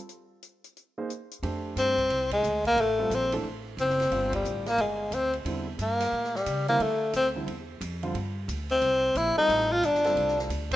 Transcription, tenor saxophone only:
1.78 2.29 C4 medium
2.33 2.64 G#3 medium
2.67 2.82 A#3 loud
2.81 3.16 A3 medium
3.15 3.34 C4 medium
3.81 4.30 C4 medium
4.35 4.70 G3 medium
4.68 4.83 A#3 medium
4.81 5.16 G#3 medium
5.14 5.34 C4 medium
5.82 6.38 A#3 medium
6.37 6.68 G3 medium
6.69 6.84 A#3 medium
6.83 7.15 A3 medium
7.16 7.28 C4 medium
8.71 9.19 C4 medium
9.17 9.38 E4 medium
9.38 9.74 D#4 medium
9.73 9.87 F4 medium
9.85 10.39 D4 medium

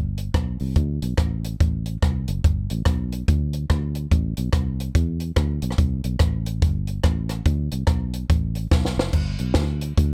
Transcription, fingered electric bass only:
0.00 0.28 G1 medium
0.34 0.56 B1 medium
0.61 0.74 C2 medium
0.76 0.98 D2 loud
1.02 1.16 B1 medium
1.18 1.54 A1 medium
1.61 1.96 A1 medium
2.03 2.24 C2 medium
2.29 2.42 F#1 loud
2.44 2.66 G1 loud
2.71 2.84 A1 medium
2.86 3.22 B1 medium
3.29 3.64 D2 medium
3.70 4.05 D2 medium
4.12 4.33 A1 loud
4.38 4.51 B1 medium
4.53 4.89 C2 medium
4.95 5.30 E2 medium
5.37 5.59 D2 medium
5.62 5.76 B1 medium
5.78 6.00 C2 loud
6.05 6.18 B1 medium
6.20 6.64 A1 loud
6.62 6.98 G1 loud
7.04 7.40 A1 medium
7.46 7.68 D2 loud
7.72 7.86 C2 medium
7.88 8.23 B1 medium
8.30 8.66 A1 loud
8.72 8.94 B1 medium
8.97 9.11 F#1 loud
9.14 9.36 G1 loud
9.40 9.53 B1 medium
9.55 9.91 D2 medium
9.98 10.13 D2 medium

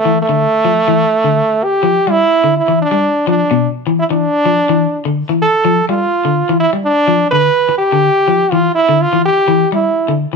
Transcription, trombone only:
0.00 0.20 A3 loud
0.22 1.65 A3 loud
1.64 2.12 G4 loud
2.11 2.57 E4 loud
2.57 2.78 E4 medium
2.82 3.25 D4 medium
3.29 3.69 D4 medium
3.99 4.05 E4 medium
4.11 5.02 D4 loud
5.42 5.86 A4 loud
5.90 6.57 F4 loud
6.60 6.71 E4 loud
6.85 7.29 D4 loud
7.31 7.76 B4 loud
7.78 8.53 G4 loud
8.52 8.74 F4 medium
8.75 9.03 E4 loud
9.02 9.25 F4 loud
9.25 9.69 G4 medium
9.75 10.15 E4 medium

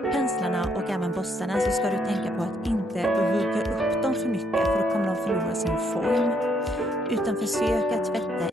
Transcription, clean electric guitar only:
0.04 2.28 D2 medium
0.04 1.54 F#4 soft
0.42 3.00 A3 soft
0.79 3.04 D3 soft
1.55 3.00 F#4 soft
1.91 3.01 A2 soft
2.29 2.66 F#2 soft
2.67 3.04 G2 soft
3.02 4.90 A2 medium
3.02 4.53 E4 soft
3.41 5.27 A3 soft
3.78 5.99 E3 soft
4.54 5.65 E4 medium
4.90 5.98 E2 soft
5.28 5.99 A3 soft
5.66 5.99 E4 soft
6.02 6.77 B2 medium
6.02 6.77 D3 soft
6.02 6.39 B3 soft
6.02 7.52 D4 soft
6.40 8.28 B3 soft
6.78 8.50 D3 soft
7.54 8.50 D4 medium
7.90 8.50 F#2 soft
8.29 8.50 B3 soft

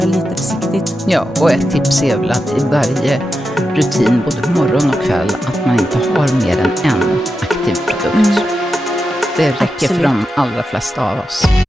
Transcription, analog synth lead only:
0.01 0.29 E4 loud
0.62 0.90 E4 loud
1.36 1.64 C#4 medium
1.73 2.01 C#4 medium
2.10 2.38 F#4 loud
2.47 2.75 G#4 loud
3.57 3.85 F#4 medium
3.94 4.22 F#4 medium
4.55 4.84 F#4 medium
4.93 5.21 F#4 medium
5.54 5.82 F#4 medium
5.91 6.19 F#4 medium
6.52 6.80 F#4 loud
6.89 7.17 F#4 medium
7.51 7.79 F4 loud
7.88 7.98 F4 medium
8.00 8.28 F4 loud
8.37 8.47 F4 medium
8.49 8.77 F4 loud
8.86 8.96 F4 medium
8.98 9.26 F4 loud
9.35 9.45 F4 loud
11.44 11.65 F#4 loud

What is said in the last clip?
det lite försiktigt. Ja, och ett tips är väl att i varje rutin, både morgon och kväll, att man inte har mer än en aktiv produkt. Mm. Det räcker Absolut. för de allra flesta av oss.